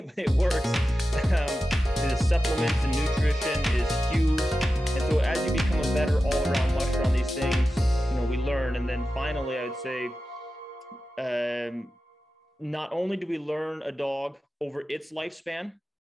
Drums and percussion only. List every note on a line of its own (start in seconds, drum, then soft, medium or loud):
0.27 kick loud
0.27 tambourine medium
0.40 snare soft
0.40 closed hi-hat soft
0.50 finger snap medium
0.50 open hi-hat loud
0.50 tambourine loud
0.50 tambourine medium
0.63 closed hi-hat medium
0.63 tambourine soft
0.75 kick loud
0.75 snare loud
0.75 clap loud
0.75 tambourine medium
0.89 closed hi-hat medium
0.99 finger snap medium
0.99 open hi-hat loud
0.99 tambourine loud
0.99 tambourine medium
1.12 snare soft
1.12 closed hi-hat medium
1.12 tambourine soft
1.24 kick loud
1.24 tambourine medium
1.37 snare medium
1.37 closed hi-hat medium
1.48 open hi-hat loud
1.48 tambourine medium
1.61 closed hi-hat medium
1.61 tambourine soft
1.72 kick loud
1.72 snare loud
1.72 clap loud
1.72 tambourine medium
1.85 closed hi-hat soft
1.85 tambourine soft
1.96 open hi-hat loud
1.96 tambourine medium
2.09 closed hi-hat medium
2.09 tambourine soft
2.20 kick loud
2.20 tambourine medium
2.34 closed hi-hat soft
2.44 finger snap medium
2.44 snare loud
2.44 open hi-hat loud
2.44 tambourine loud
2.44 tambourine medium
2.58 snare loud
2.58 closed hi-hat medium
2.58 tambourine soft
2.58 tambourine medium
2.69 kick loud
2.69 snare loud
2.69 clap loud
2.69 tambourine medium
2.82 closed hi-hat medium
2.93 open hi-hat loud
2.93 tambourine medium
3.06 closed hi-hat medium
3.06 tambourine soft
3.17 kick loud
3.17 tambourine medium
3.30 snare soft
3.30 closed hi-hat medium
3.42 open hi-hat loud
3.42 tambourine loud
3.42 tambourine medium
3.54 closed hi-hat medium
3.54 tambourine soft
3.65 kick loud
3.65 snare loud
3.65 clap loud
3.65 tambourine medium
3.79 closed hi-hat soft
3.79 tambourine soft
3.89 open hi-hat loud
3.89 tambourine medium
3.89 tambourine loud
4.03 closed hi-hat medium
4.03 tambourine soft
4.13 kick loud
4.13 tambourine medium
4.27 snare soft
4.27 closed hi-hat soft
4.38 finger snap medium
4.38 open hi-hat loud
4.38 tambourine loud
4.38 tambourine medium
4.51 closed hi-hat medium
4.51 tambourine soft
4.62 kick loud
4.62 snare loud
4.62 clap loud
4.62 tambourine medium
4.76 closed hi-hat medium
4.86 finger snap medium
4.86 open hi-hat loud
4.86 tambourine medium
4.86 tambourine loud
5.00 snare soft
5.00 closed hi-hat medium
5.00 tambourine soft
5.10 kick loud
5.10 tambourine medium
5.24 snare soft
5.24 closed hi-hat medium
5.35 open hi-hat loud
5.35 tambourine medium
5.48 closed hi-hat medium
5.48 tambourine soft
5.59 kick loud
5.59 snare loud
5.59 clap loud
5.59 tambourine medium
5.72 closed hi-hat soft
5.72 tambourine soft
5.83 open hi-hat loud
5.83 tambourine loud
5.83 tambourine medium
5.96 closed hi-hat medium
5.96 tambourine soft
6.07 kick loud
6.07 tambourine medium
6.21 closed hi-hat soft
6.21 tambourine soft
6.31 finger snap medium
6.31 open hi-hat loud
6.31 tambourine loud
6.31 tambourine medium
6.45 closed hi-hat medium
6.45 tambourine soft
6.55 kick loud
6.55 snare loud
6.55 clap loud
6.55 tambourine medium
6.69 closed hi-hat medium
6.69 tambourine soft
6.80 open hi-hat loud
6.80 tambourine loud
6.80 tambourine medium
6.93 closed hi-hat medium
6.93 tambourine soft
7.04 kick loud
7.04 tambourine medium
7.04 tambourine soft
7.18 snare soft
7.18 closed hi-hat medium
7.29 open hi-hat loud
7.29 tambourine loud
7.29 tambourine medium
7.42 closed hi-hat medium
7.42 tambourine soft
7.52 kick loud
7.52 snare loud
7.52 clap loud
7.52 tambourine medium
7.66 closed hi-hat soft
7.66 tambourine soft
7.77 kick loud
7.77 crash medium
7.77 tambourine medium
7.90 tambourine soft